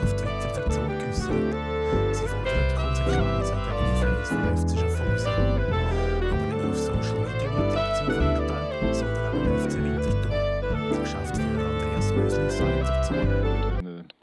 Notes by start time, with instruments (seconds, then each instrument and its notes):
Already playing: saxophone section A3 D4 E4 B4
0.03 upright bass G1
0.26 saxophone section B3 E4 A4 D5
0.54 saxophone section A3 D4 E4 B4, muted upright bass stroke
0.66 upright bass D2, saxophone section E3 B3 D4 A4
0.88 saxophone section E3 B3 D4 G4
1.17 upright bass A2, saxophone section D3 G3 B3 F#4
1.29 upright bass D2, saxophone section E3 A3 C4 G4, grand piano F3 A3 C4 D4 A4
1.51 saxophone section F3 C4 D4 A4
1.92 upright bass G1, grand piano F3 G3 B3 D4 G4
2.25 saxophone section G3 D4 F4 B4
2.44 saxophone section G3 E4 B4 C5
2.55 upright bass C2
2.77 saxophone section C4 G4 B4 E5
3.06 grand piano E3 G3 B3 C4 G4, saxophone section D4 G4 B4 F#5
3.18 upright bass G1, saxophone section C4 G4 B4 E5
3.40 saxophone section B3 E4 G4 D5
3.53 saxophone section C4 G4 B4 E5
3.70 saxophone section B3 F4 A4 D5
3.81 upright bass B1
4.01 saxophone section A3 D4 F4 B4
4.12 upright bass D#2
4.30 grand piano E3 G#3 B3 D4 G#4
4.43 upright bass E2
4.75 saxophone section F#3 B3 D4 A4
4.94 saxophone section G3 C4 E4 B4
5.07 upright bass A1
5.24 saxophone section C4 G4 B4 D5
5.37 upright bass G1, grand piano E3 A3 B3 C4 G4
5.57 saxophone section G3 C4 E4 B4
5.68 upright bass E1, saxophone section G3 C4 E4 A4
5.90 saxophone section E3 B3 C4 G4
6.20 saxophone section D3 G3 B3 F#4
6.31 upright bass D2, saxophone section E3 A3 C4 G4
6.51 saxophone section F#3 C4 D4 A4
6.63 grand piano F#3 A3 C4 D4 A4
6.94 upright bass A1
7.26 saxophone section A3 D4 F#4 C5
7.45 saxophone section B3 E4 A4 D5
7.57 upright bass G1, grand piano G3 B3 D4 E4 A4
7.76 saxophone section D4 A4 B4 E5
8.07 grand piano G3 B3 D4 E4 A4, saxophone section D4 G4 B4 F#5
8.20 upright bass D2, saxophone section D4 A4 B4 E5
8.39 saxophone section B3 E4 A4 D5
8.70 saxophone section A3 E4 G4 C5
8.82 upright bass A1, grand piano G3 A3 C4 E4 A4
9.02 saxophone section A3 E4 G4 B4
9.32 grand piano F#3 C4 D4 E4 B4, saxophone section A3 E4 G4 C5
9.45 upright bass D2, saxophone section A3 E4 F#4 B4
9.65 saxophone section E3 A3 C4 F#4
9.76 upright bass D2, saxophone section F#3 C4 E4 A4
9.97 saxophone section A3 D4 E4 B4
10.07 upright bass G1
10.29 saxophone section B3 E4 A4 D5
10.61 saxophone section A3 D4 E4 B4
10.70 upright bass D2, saxophone section E3 B3 D4 A4
10.90 saxophone section E3 B3 D4 G4, grand piano G3 B3 D4 E4 A4
11.25 saxophone section D3 G3 B3 F#4
11.34 upright bass D2
11.38 saxophone section E3 A3 C4 G4
11.56 saxophone section F3 C4 D4 A4
11.97 upright bass G1
12.15 grand piano F3 G3 B3 D4 G4
12.31 saxophone section G3 D4 F4 B4
12.49 saxophone section G3 E4 B4 C5
12.59 upright bass C2, grand piano E3 G3 B3 C4 G4
12.81 saxophone section C4 G4 B4 E5
13.10 grand piano E3 G3 B3 C4 D4, saxophone section G3 B3 E4 C5, muted upright bass stroke
13.22 upright bass G1, saxophone section G3 C4 E4 B4
13.43 saxophone section F#3 B3 D4 A4
13.70 saxophone section F#4
13.75 saxophone section E3 B3 C4 G4